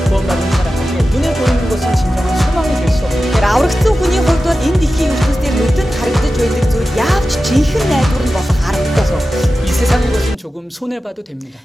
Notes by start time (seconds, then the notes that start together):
Already playing: B2 E3 G3 E4 G4 D5
0.06 E2 B3 E4 G4, kick, closed hi-hat, shaker
0.18 closed hi-hat, shaker
0.29 E2 B3 E4 G4 E5, clap, open hi-hat, shaker
0.41 closed hi-hat, shaker
0.53 kick, clap, closed hi-hat, shaker
0.65 E2 B3 E4 G4, closed hi-hat
0.76 open hi-hat, shaker
0.88 closed hi-hat, shaker
1.00 E2 B3 E4 G4, kick, closed hi-hat, shaker
1.12 closed hi-hat, shaker
1.23 D5, open hi-hat, shaker
1.35 E2 B3 E4 G4, closed hi-hat, shaker
1.47 E5, kick, clap, closed hi-hat, shaker
1.58 E2 B3 E4 G4, shaker
1.70 open hi-hat, shaker
1.82 E2 B3 E4 G4 F#5, closed hi-hat, shaker
1.94 B1 D#3 F#3 B3 D#4 F#4, kick, closed hi-hat, shaker
2.05 closed hi-hat, shaker
2.17 B1 B3 D#4 F#4, open hi-hat, shaker
2.29 F#5, closed hi-hat, shaker
2.40 kick, clap, closed hi-hat, shaker
2.52 B1 B3 D#4 F#4, closed hi-hat
2.64 D#5, open hi-hat, shaker
2.76 closed hi-hat, shaker
2.87 B1 B3 D#4 F#4 D#5, kick, closed hi-hat, shaker
2.99 closed hi-hat, shaker
3.11 B4, open hi-hat, shaker
3.22 B1 B3 D#4 F#4, closed hi-hat, shaker
3.34 kick, clap, closed hi-hat, shaker
3.46 B1 B3 D#4 F#4
3.58 A4, open hi-hat, shaker
3.69 B1 B3 D#4 F#4, closed hi-hat, shaker
3.81 B1 B3 D#4 F#4 B4, kick, closed hi-hat, shaker
3.93 closed hi-hat, shaker
4.04 B1 B3 D#4 F#4, clap, open hi-hat, shaker
4.16 B4, closed hi-hat, shaker
4.28 D#5, kick, clap, closed hi-hat, shaker
4.40 B1 B3 D#4 F#4, closed hi-hat
4.51 open hi-hat, shaker
4.63 closed hi-hat, shaker
4.75 B1 B3 D#4 F#4, kick, closed hi-hat, shaker
4.87 closed hi-hat, shaker
4.98 D#5, open hi-hat, shaker
5.10 B1 B3 D#4 A4, closed hi-hat, shaker
5.22 C5, kick, clap, closed hi-hat, shaker
5.34 shaker
5.45 B1 B3 D#4 A4, open hi-hat, shaker
5.57 B4, closed hi-hat, shaker
5.69 D2 A2 D3 A3 D4 F#4, kick, closed hi-hat, shaker
5.80 closed hi-hat, shaker
5.92 D2 A3 D4 F#4, open hi-hat, ride, shaker
6.04 B4, closed hi-hat, shaker
6.15 A4, kick, clap, closed hi-hat, shaker
6.27 D2 A3 D4 F#4, closed hi-hat
6.39 open hi-hat, ride, shaker
6.51 B4, closed hi-hat, shaker
6.62 D2 A3 D4 F#4, kick, closed hi-hat, shaker
6.74 closed hi-hat, shaker
6.86 open hi-hat, ride, shaker
6.97 D2 A3 D4 F#4 A4, closed hi-hat, shaker
7.09 B4, kick, clap, closed hi-hat, shaker
7.21 D2 A3 D4 F#4
7.33 D5, open hi-hat, ride, shaker
7.44 D2 A3 D4 F#4, closed hi-hat, shaker
7.56 D2 A3 D4 E4 F#4, kick, closed hi-hat, shaker
7.68 closed hi-hat, shaker
7.79 D2 A3 D4 F#4 E5, clap, open hi-hat, ride, shaker
7.91 closed hi-hat, shaker
8.03 kick, clap, closed hi-hat, shaker
8.15 D2 A3 D4 F#4, closed hi-hat
8.26 open hi-hat, ride, shaker
8.38 closed hi-hat, shaker
8.50 D2 A3 D4 F#4, kick, closed hi-hat, shaker
8.62 closed hi-hat, shaker
8.73 D5, open hi-hat, ride, shaker
8.85 D2 A3 D4 F#4, closed hi-hat, shaker
8.97 C5, kick, clap, closed hi-hat, shaker
9.08 D2 A3 D4 F#4, shaker
9.20 open hi-hat, ride, shaker
9.32 D2 A3 D4 F#4 B4, closed hi-hat, shaker
9.44 C2 C3 E3 G3 C4 E4 G4, kick, closed hi-hat, shaker
9.55 closed hi-hat, shaker
9.67 C2 C4 E4 G4, open hi-hat, ride, shaker
9.79 B4, closed hi-hat, shaker
9.90 A4, kick, clap, closed hi-hat, shaker
10.02 C2 C4 E4 G4, closed hi-hat
10.14 G4, open hi-hat, ride, shaker
10.26 closed hi-hat, shaker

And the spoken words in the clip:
구원받은 사람에게 눈에 보이는 것은 진정한 소망이 될 수 없는 Тэр 겁니다. аврагдсан хүний хувьд бол энэ дэлхийн ертөнцийн нүдэнд харагдаж байдаг зүйл яавч жинхэнэ найдвар нь болох аргагүй. 그래서 이 세상의 것은 조금 손해 봐도 됩니다.